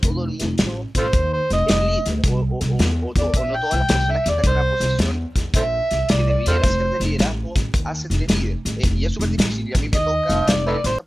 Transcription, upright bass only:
X:1
M:4/4
L:1/8
Q:"Swing" 1/4=109
K:F
V:1 name="Upright bass" clef=bass
F,,, F,,, A,,, A,,, _E,, F,,, F,,, D,, | C,, C,, E,, E,, B,,, C,, C,, E,, | C,, C,, E,, E,, B,,, C,, C,, E,, | F,,, F,,, A,,, A,,, _E,, F,,, F,,, A,,, |
F,,, F,,, A,,, A,,, _E,, F,,, F,,, A,,, |]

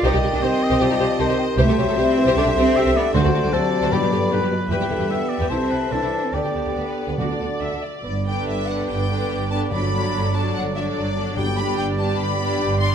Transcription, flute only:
X:1
M:4/4
L:1/8
Q:1/4=147
K:Cdor
V:1 name="Flute"
g6 a g | [K:G] e8 | f2 a a b3 z | g2 g2 a4 |
g4 f3 z | z8 | z8 | z8 |]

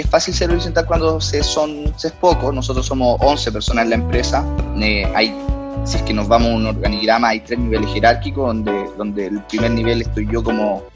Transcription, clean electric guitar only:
X:1
M:4/4
L:1/16
Q:"Swing 16ths" 1/4=66
K:Bdor
V:1 name="Clean electric guitar"
z2 [DFB] z3 [DFB] z3 [DFB] z3 [DFB] z | z2 [EGB] z3 [EGB] z3 [EAc] z3 [EAc] z | z2 [DFB] z3 [DFB] z3 [DFB] [DFB] z2 [DFB] z |]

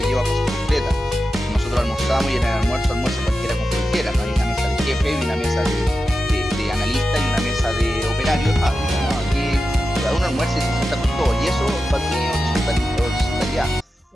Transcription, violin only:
X:1
M:4/4
L:1/8
Q:1/4=139
K:Db
V:1 name="Violin"
_c2 d c4 z | d4 f2 e d | c4 f2 e d | B4 e2 d e |
e6 g2 | a2 f2 f2 e f | f3 d3 a2 | b2 g2 g2 f g |]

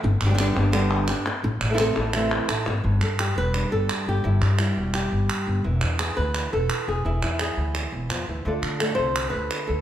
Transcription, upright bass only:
X:1
M:4/4
L:1/8
Q:1/4=171
K:none
V:1 name="Upright bass" clef=bass
G,,, G,,,2 G,,,4 z | A,,, A,,,2 A,,,3 A,,, ^G,,, | G,,, G,,2 E,,,2 G,,, z G,,, | G,,, G,,2 E,,,2 G,,, z G,,, |
E,,, E,,2 D,,2 E,,, z E,,, | E,,, E,,2 D,,2 E,,, E,, D,, | D,, D,2 C,,2 D,, z D,, |]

